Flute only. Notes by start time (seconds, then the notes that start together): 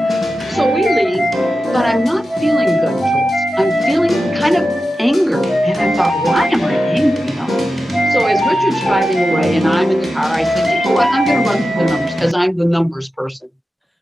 Already playing: E5
0.55 G5
0.86 F5
1.04 E5
1.16 F5
1.36 E5
1.67 D5
1.80 E5
2.30 E5
2.41 E5
3.02 G5
3.31 F5
3.52 E5
3.82 F5
3.94 E5
4.13 D5
5.49 D#5
5.77 F5
5.97 G5
6.09 A#5
6.27 G5
6.41 F5
6.59 D#5
7.93 F5
8.23 G5
8.41 A#5
8.73 A5
8.86 G5
9.15 F5
10.36 E5
10.67 F5
10.86 G5
10.98 B5
11.15 G5
11.28 F5
11.47 E5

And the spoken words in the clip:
So we leave, but I'm not feeling good, Jules. I'm feeling kind of anger. And I thought, why am I angry? You know? So as Richard's driving away and I'm in the car, I said, you know what? I'm going to run through the numbers because I'm the numbers person.